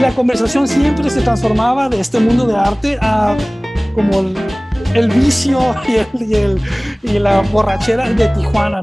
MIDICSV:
0, 0, Header, 1, 5, 480
1, 0, Start_track
1, 0, Key_signature, -1, "major"
1, 0, Tempo, 367422
1, 105, Time_signature, 4, 2, 24, 8
1, 11424, End_track
2, 0, Start_track
2, 0, Title_t, "Hollow-body jazz guitar"
2, 0, Program_c, 0, 26
2, 419, Note_on_c, 0, 64, 74
2, 584, Note_off_c, 0, 64, 0
2, 635, Note_on_c, 0, 65, 66
2, 895, Note_on_c, 0, 53, 55
2, 904, Note_off_c, 0, 65, 0
2, 904, Note_on_c, 0, 57, 51
2, 909, Note_on_c, 0, 64, 62
2, 910, Note_on_c, 0, 60, 61
2, 918, Note_on_c, 0, 68, 71
2, 1073, Note_off_c, 0, 68, 0
2, 1108, Note_on_c, 0, 69, 71
2, 1383, Note_off_c, 0, 69, 0
2, 1405, Note_on_c, 0, 67, 75
2, 1512, Note_off_c, 0, 53, 0
2, 1517, Note_off_c, 0, 57, 0
2, 1519, Note_off_c, 0, 60, 0
2, 1519, Note_off_c, 0, 64, 0
2, 1557, Note_off_c, 0, 67, 0
2, 1592, Note_on_c, 0, 65, 69
2, 1865, Note_off_c, 0, 65, 0
2, 1893, Note_on_c, 0, 66, 71
2, 2482, Note_off_c, 0, 66, 0
2, 2808, Note_on_c, 0, 50, 53
2, 2814, Note_on_c, 0, 57, 59
2, 2818, Note_on_c, 0, 60, 61
2, 2824, Note_on_c, 0, 66, 65
2, 3429, Note_off_c, 0, 50, 0
2, 3432, Note_off_c, 0, 57, 0
2, 3434, Note_off_c, 0, 60, 0
2, 3437, Note_off_c, 0, 66, 0
2, 4282, Note_on_c, 0, 62, 78
2, 4478, Note_off_c, 0, 62, 0
2, 4478, Note_on_c, 0, 65, 62
2, 4749, Note_off_c, 0, 65, 0
2, 4756, Note_on_c, 0, 70, 80
2, 5191, Note_off_c, 0, 70, 0
2, 5195, Note_on_c, 0, 53, 53
2, 5204, Note_on_c, 0, 58, 61
2, 5217, Note_on_c, 0, 62, 62
2, 5361, Note_off_c, 0, 53, 0
2, 5365, Note_off_c, 0, 58, 0
2, 5372, Note_off_c, 0, 62, 0
2, 5689, Note_on_c, 0, 53, 56
2, 5696, Note_on_c, 0, 57, 53
2, 5702, Note_on_c, 0, 63, 65
2, 5708, Note_on_c, 0, 67, 69
2, 5848, Note_off_c, 0, 53, 0
2, 5851, Note_off_c, 0, 57, 0
2, 5854, Note_off_c, 0, 63, 0
2, 5857, Note_off_c, 0, 67, 0
2, 5911, Note_on_c, 0, 69, 61
2, 6186, Note_off_c, 0, 69, 0
2, 6207, Note_on_c, 0, 60, 39
2, 6359, Note_off_c, 0, 60, 0
2, 6403, Note_on_c, 0, 63, 65
2, 6644, Note_off_c, 0, 63, 0
2, 6650, Note_on_c, 0, 53, 55
2, 6655, Note_on_c, 0, 57, 64
2, 6660, Note_on_c, 0, 63, 61
2, 6667, Note_on_c, 0, 67, 60
2, 6864, Note_off_c, 0, 67, 0
2, 6864, Note_on_c, 0, 69, 79
2, 7143, Note_off_c, 0, 69, 0
2, 7158, Note_off_c, 0, 57, 0
2, 7163, Note_on_c, 0, 60, 64
2, 7272, Note_off_c, 0, 53, 0
2, 7276, Note_off_c, 0, 63, 0
2, 7318, Note_off_c, 0, 60, 0
2, 7338, Note_on_c, 0, 63, 68
2, 7620, Note_off_c, 0, 63, 0
2, 7641, Note_on_c, 0, 69, 77
2, 8237, Note_off_c, 0, 69, 0
2, 9530, Note_on_c, 0, 54, 55
2, 9541, Note_on_c, 0, 64, 69
2, 9542, Note_on_c, 0, 58, 58
2, 9547, Note_on_c, 0, 68, 68
2, 9689, Note_off_c, 0, 54, 0
2, 9694, Note_off_c, 0, 64, 0
2, 9695, Note_off_c, 0, 58, 0
2, 9697, Note_off_c, 0, 68, 0
2, 10047, Note_on_c, 0, 80, 97
2, 10200, Note_off_c, 0, 80, 0
2, 10233, Note_on_c, 0, 78, 83
2, 10499, Note_on_c, 0, 54, 60
2, 10503, Note_on_c, 0, 58, 72
2, 10508, Note_off_c, 0, 78, 0
2, 10654, Note_off_c, 0, 54, 0
2, 10655, Note_off_c, 0, 58, 0
2, 10711, Note_on_c, 0, 76, 82
2, 10987, Note_off_c, 0, 76, 0
2, 11016, Note_on_c, 0, 68, 52
2, 11164, Note_off_c, 0, 68, 0
2, 11197, Note_on_c, 0, 73, 73
2, 11424, Note_off_c, 0, 73, 0
2, 11424, End_track
3, 0, Start_track
3, 0, Title_t, "Upright bass"
3, 0, Program_c, 1, 32
3, 102, Note_on_c, 1, 41, 63
3, 387, Note_off_c, 1, 41, 0
3, 585, Note_on_c, 1, 40, 80
3, 1050, Note_off_c, 1, 40, 0
3, 1063, Note_on_c, 1, 38, 77
3, 1529, Note_off_c, 1, 38, 0
3, 1545, Note_on_c, 1, 36, 83
3, 2010, Note_off_c, 1, 36, 0
3, 2024, Note_on_c, 1, 38, 65
3, 2490, Note_off_c, 1, 38, 0
3, 2501, Note_on_c, 1, 34, 81
3, 2969, Note_off_c, 1, 34, 0
3, 2987, Note_on_c, 1, 36, 84
3, 3270, Note_off_c, 1, 36, 0
3, 3462, Note_on_c, 1, 33, 85
3, 3930, Note_off_c, 1, 33, 0
3, 3947, Note_on_c, 1, 31, 83
3, 4412, Note_off_c, 1, 31, 0
3, 4426, Note_on_c, 1, 34, 92
3, 4892, Note_off_c, 1, 34, 0
3, 4900, Note_on_c, 1, 38, 86
3, 5369, Note_off_c, 1, 38, 0
3, 5380, Note_on_c, 1, 40, 88
3, 5667, Note_off_c, 1, 40, 0
3, 5859, Note_on_c, 1, 41, 71
3, 6329, Note_off_c, 1, 41, 0
3, 6341, Note_on_c, 1, 43, 92
3, 6810, Note_off_c, 1, 43, 0
3, 6820, Note_on_c, 1, 41, 83
3, 7290, Note_off_c, 1, 41, 0
3, 7307, Note_on_c, 1, 39, 85
3, 7591, Note_off_c, 1, 39, 0
3, 7787, Note_on_c, 1, 38, 74
3, 8253, Note_off_c, 1, 38, 0
3, 8270, Note_on_c, 1, 36, 86
3, 8735, Note_off_c, 1, 36, 0
3, 8753, Note_on_c, 1, 34, 89
3, 9035, Note_off_c, 1, 34, 0
3, 9229, Note_on_c, 1, 33, 85
3, 9694, Note_off_c, 1, 33, 0
3, 9712, Note_on_c, 1, 30, 76
3, 10176, Note_off_c, 1, 30, 0
3, 10189, Note_on_c, 1, 34, 91
3, 10654, Note_off_c, 1, 34, 0
3, 10669, Note_on_c, 1, 37, 94
3, 11134, Note_off_c, 1, 37, 0
3, 11149, Note_on_c, 1, 39, 88
3, 11424, Note_off_c, 1, 39, 0
3, 11424, End_track
4, 0, Start_track
4, 0, Title_t, "Muted upright bass strokes"
4, 415, Note_on_c, 9, 29, 37
4, 546, Note_off_c, 9, 29, 0
4, 3286, Note_on_c, 9, 29, 38
4, 3416, Note_off_c, 9, 29, 0
4, 5691, Note_on_c, 9, 29, 37
4, 5822, Note_off_c, 9, 29, 0
4, 7610, Note_on_c, 9, 29, 36
4, 7741, Note_off_c, 9, 29, 0
4, 9049, Note_on_c, 9, 29, 39
4, 9180, Note_off_c, 9, 29, 0
4, 11424, End_track
5, 0, Start_track
5, 0, Title_t, "Drums"
5, 103, Note_on_c, 9, 25, 44
5, 103, Note_on_c, 9, 38, 40
5, 105, Note_on_c, 9, 36, 22
5, 234, Note_off_c, 9, 38, 0
5, 236, Note_off_c, 9, 36, 0
5, 585, Note_on_c, 9, 44, 47
5, 586, Note_on_c, 9, 36, 19
5, 588, Note_on_c, 9, 38, 54
5, 716, Note_off_c, 9, 44, 0
5, 717, Note_off_c, 9, 36, 0
5, 719, Note_off_c, 9, 38, 0
5, 893, Note_on_c, 9, 38, 38
5, 1024, Note_off_c, 9, 38, 0
5, 1067, Note_on_c, 9, 36, 21
5, 1074, Note_off_c, 9, 25, 0
5, 1074, Note_on_c, 9, 25, 40
5, 1074, Note_on_c, 9, 38, 40
5, 1197, Note_off_c, 9, 36, 0
5, 1205, Note_off_c, 9, 38, 0
5, 1544, Note_on_c, 9, 44, 44
5, 1545, Note_on_c, 9, 36, 21
5, 1546, Note_on_c, 9, 38, 57
5, 1674, Note_off_c, 9, 44, 0
5, 1676, Note_off_c, 9, 36, 0
5, 1677, Note_off_c, 9, 38, 0
5, 1853, Note_on_c, 9, 38, 39
5, 1984, Note_off_c, 9, 38, 0
5, 2026, Note_on_c, 9, 36, 17
5, 2029, Note_off_c, 9, 25, 0
5, 2029, Note_on_c, 9, 25, 42
5, 2029, Note_on_c, 9, 38, 41
5, 2156, Note_off_c, 9, 36, 0
5, 2160, Note_off_c, 9, 38, 0
5, 2499, Note_on_c, 9, 44, 46
5, 2502, Note_on_c, 9, 38, 52
5, 2504, Note_on_c, 9, 36, 19
5, 2630, Note_off_c, 9, 44, 0
5, 2632, Note_off_c, 9, 38, 0
5, 2635, Note_off_c, 9, 36, 0
5, 2812, Note_on_c, 9, 38, 38
5, 2942, Note_off_c, 9, 38, 0
5, 2985, Note_on_c, 9, 36, 21
5, 2987, Note_off_c, 9, 25, 0
5, 2987, Note_on_c, 9, 25, 49
5, 2987, Note_on_c, 9, 38, 42
5, 3116, Note_off_c, 9, 36, 0
5, 3118, Note_off_c, 9, 38, 0
5, 3458, Note_on_c, 9, 44, 46
5, 3461, Note_on_c, 9, 38, 49
5, 3462, Note_on_c, 9, 36, 16
5, 3589, Note_off_c, 9, 44, 0
5, 3591, Note_off_c, 9, 38, 0
5, 3593, Note_off_c, 9, 36, 0
5, 3943, Note_on_c, 9, 36, 23
5, 3946, Note_off_c, 9, 25, 0
5, 3946, Note_on_c, 9, 25, 53
5, 3946, Note_on_c, 9, 38, 44
5, 4074, Note_off_c, 9, 36, 0
5, 4077, Note_off_c, 9, 38, 0
5, 4423, Note_on_c, 9, 36, 18
5, 4423, Note_on_c, 9, 44, 54
5, 4426, Note_on_c, 9, 38, 56
5, 4553, Note_off_c, 9, 36, 0
5, 4554, Note_off_c, 9, 44, 0
5, 4556, Note_off_c, 9, 38, 0
5, 4901, Note_on_c, 9, 36, 20
5, 4906, Note_off_c, 9, 25, 0
5, 4906, Note_on_c, 9, 25, 40
5, 4906, Note_on_c, 9, 38, 43
5, 5031, Note_off_c, 9, 36, 0
5, 5036, Note_off_c, 9, 38, 0
5, 5378, Note_on_c, 9, 44, 60
5, 5380, Note_on_c, 9, 36, 20
5, 5380, Note_on_c, 9, 38, 52
5, 5508, Note_off_c, 9, 44, 0
5, 5511, Note_off_c, 9, 36, 0
5, 5511, Note_off_c, 9, 38, 0
5, 5683, Note_on_c, 9, 38, 40
5, 5814, Note_off_c, 9, 38, 0
5, 5854, Note_off_c, 9, 25, 0
5, 5854, Note_on_c, 9, 25, 49
5, 5854, Note_on_c, 9, 38, 41
5, 5859, Note_on_c, 9, 36, 18
5, 5985, Note_off_c, 9, 38, 0
5, 5989, Note_off_c, 9, 36, 0
5, 6166, Note_on_c, 9, 36, 55
5, 6297, Note_off_c, 9, 36, 0
5, 6334, Note_on_c, 9, 44, 59
5, 6337, Note_on_c, 9, 38, 55
5, 6342, Note_on_c, 9, 36, 22
5, 6465, Note_off_c, 9, 44, 0
5, 6467, Note_off_c, 9, 38, 0
5, 6473, Note_off_c, 9, 36, 0
5, 6652, Note_on_c, 9, 38, 37
5, 6783, Note_off_c, 9, 38, 0
5, 6821, Note_off_c, 9, 25, 0
5, 6821, Note_on_c, 9, 25, 43
5, 6821, Note_on_c, 9, 38, 37
5, 6823, Note_on_c, 9, 36, 17
5, 6951, Note_off_c, 9, 38, 0
5, 6954, Note_off_c, 9, 36, 0
5, 7303, Note_on_c, 9, 44, 46
5, 7305, Note_on_c, 9, 38, 57
5, 7306, Note_on_c, 9, 36, 16
5, 7433, Note_off_c, 9, 44, 0
5, 7436, Note_off_c, 9, 36, 0
5, 7436, Note_off_c, 9, 38, 0
5, 7610, Note_on_c, 9, 38, 40
5, 7740, Note_off_c, 9, 38, 0
5, 7787, Note_off_c, 9, 25, 0
5, 7787, Note_on_c, 9, 25, 45
5, 7787, Note_on_c, 9, 38, 43
5, 7788, Note_on_c, 9, 36, 19
5, 7918, Note_off_c, 9, 38, 0
5, 7919, Note_off_c, 9, 36, 0
5, 8268, Note_on_c, 9, 44, 48
5, 8271, Note_on_c, 9, 36, 20
5, 8271, Note_on_c, 9, 38, 55
5, 8399, Note_off_c, 9, 44, 0
5, 8401, Note_off_c, 9, 38, 0
5, 8402, Note_off_c, 9, 36, 0
5, 8580, Note_on_c, 9, 36, 50
5, 8585, Note_on_c, 9, 38, 37
5, 8710, Note_off_c, 9, 36, 0
5, 8716, Note_off_c, 9, 38, 0
5, 8751, Note_off_c, 9, 25, 0
5, 8751, Note_on_c, 9, 25, 48
5, 8751, Note_on_c, 9, 38, 36
5, 8752, Note_on_c, 9, 36, 17
5, 8882, Note_off_c, 9, 36, 0
5, 8882, Note_off_c, 9, 38, 0
5, 9227, Note_on_c, 9, 44, 42
5, 9230, Note_on_c, 9, 38, 50
5, 9232, Note_on_c, 9, 36, 16
5, 9358, Note_off_c, 9, 44, 0
5, 9361, Note_off_c, 9, 38, 0
5, 9363, Note_off_c, 9, 36, 0
5, 9544, Note_on_c, 9, 38, 37
5, 9675, Note_off_c, 9, 38, 0
5, 9713, Note_off_c, 9, 25, 0
5, 9713, Note_on_c, 9, 25, 46
5, 9713, Note_on_c, 9, 38, 39
5, 9714, Note_on_c, 9, 36, 25
5, 9844, Note_off_c, 9, 38, 0
5, 9845, Note_off_c, 9, 36, 0
5, 10190, Note_on_c, 9, 44, 52
5, 10193, Note_on_c, 9, 36, 18
5, 10193, Note_on_c, 9, 38, 55
5, 10321, Note_off_c, 9, 44, 0
5, 10324, Note_off_c, 9, 36, 0
5, 10324, Note_off_c, 9, 38, 0
5, 10498, Note_on_c, 9, 38, 37
5, 10628, Note_off_c, 9, 38, 0
5, 10671, Note_on_c, 9, 36, 22
5, 10673, Note_off_c, 9, 25, 0
5, 10673, Note_on_c, 9, 25, 42
5, 10673, Note_on_c, 9, 38, 41
5, 10802, Note_off_c, 9, 36, 0
5, 10803, Note_off_c, 9, 38, 0
5, 11152, Note_on_c, 9, 36, 21
5, 11154, Note_on_c, 9, 44, 51
5, 11157, Note_on_c, 9, 38, 52
5, 11283, Note_off_c, 9, 36, 0
5, 11285, Note_off_c, 9, 44, 0
5, 11287, Note_off_c, 9, 38, 0
5, 11424, Note_off_c, 9, 25, 0
5, 11424, End_track
0, 0, End_of_file